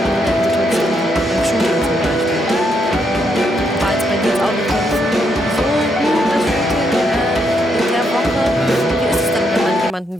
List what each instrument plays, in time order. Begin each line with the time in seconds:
Already playing: overdriven electric guitar E3, transistor combo organ G4 B4 E5, electric slide guitar G5
0.03 overdriven electric guitar G3 B3 E4, kick, crash
0.24 overdriven electric guitar E3 G3 B3 E4, electric slide guitar E5, kick, crash
0.50 crash
0.70 overdriven electric guitar E3 G3 B3 E4, snare, crash
0.91 overdriven electric guitar G3 B3 E4, crash
1.14 overdriven electric guitar E3 G3 B3 E4, electric slide guitar E5, kick, crash
1.38 kick, crash
1.58 overdriven electric guitar E3 G3 B3 E4, electric slide guitar B4, snare, crash
1.79 overdriven electric guitar G3 B3 E4, kick, crash
2.01 overdriven electric guitar E3 G3 B3 E4, kick, crash
2.05 electric slide guitar B4
2.27 crash
2.45 overdriven electric guitar E3 G3 B3 E4, electric slide guitar A5
2.49 snare, crash
2.68 overdriven electric guitar G3 B3 E4, crash
2.83 snare
2.90 overdriven electric guitar G2 D3 G3 B3, transistor combo organ G4 B4 D5, kick, crash
2.94 overdriven electric guitar D4, electric slide guitar G5
3.15 kick, crash
3.34 overdriven electric guitar D3 G3 B3 D4, electric slide guitar G5, snare, crash
3.56 overdriven electric guitar G3 B3 D4, kick, crash
3.79 overdriven electric guitar D3 G3 B3 D4, electric slide guitar E5, kick, crash
4.03 crash
4.23 overdriven electric guitar G2 D3 G3 B3 D4, electric slide guitar D5, snare, crash
4.46 overdriven electric guitar G3 B3 D4, crash
4.68 overdriven electric guitar D3 F#3 A3, transistor combo organ F#4 A4 D5, kick, crash
4.72 overdriven electric guitar D4, electric slide guitar F#5
4.91 electric slide guitar D5, kick, crash
5.12 overdriven electric guitar D3 F#3 A3 D4, snare, crash
5.34 overdriven electric guitar F#3 A3 D4, kick, crash
5.55 overdriven electric guitar D3 F#3 A3 D4, kick, crash
5.81 crash
5.96 overdriven electric guitar D3, electric slide guitar F#5
6.01 overdriven electric guitar F#3 A3 D4, electric slide guitar A5, snare
6.14 snare
6.23 overdriven electric guitar F#3 A3 D4, snare
6.36 snare
6.46 overdriven electric guitar E3 G3 B3 E4, transistor combo organ G4 B4, electric slide guitar G5, kick, crash
6.50 transistor combo organ E5
6.70 kick, crash
6.90 overdriven electric guitar E3 G3 B3 E4, snare, crash
6.95 electric slide guitar G5
7.14 overdriven electric guitar G3 B3 E4, kick, crash
7.35 overdriven electric guitar E3 G3 B3 E4, electric slide guitar E5, kick, crash
7.58 crash
7.79 overdriven electric guitar E3 G3 B3, snare, crash
7.83 overdriven electric guitar E4
8.02 overdriven electric guitar G3 B3 E4, crash
8.14 snare
8.24 overdriven electric guitar E3 G3 B3, electric slide guitar E5, kick, crash
8.29 overdriven electric guitar E4
8.46 kick, crash
8.68 overdriven electric guitar E3 G3, electric slide guitar B4, snare, crash
8.72 overdriven electric guitar B3 E4
8.89 overdriven electric guitar B3 E4, kick, crash
8.94 overdriven electric guitar G3
9.12 overdriven electric guitar E3 G3 B3 E4, electric slide guitar B4, kick, crash
9.35 crash
9.55 overdriven electric guitar E3 G3, snare, crash
9.59 overdriven electric guitar B3 E4, electric slide guitar A5
9.79 overdriven electric guitar G3 B3 E4, crash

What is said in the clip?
in so einer Situation wie beim Shooting zum Beispiel. Das war jetzt bei dir jetzt auch nicht, glaube ich, so gut, das Shooting äh, in der Woche. Mhm. Wie ist es dann, wenn man jemanden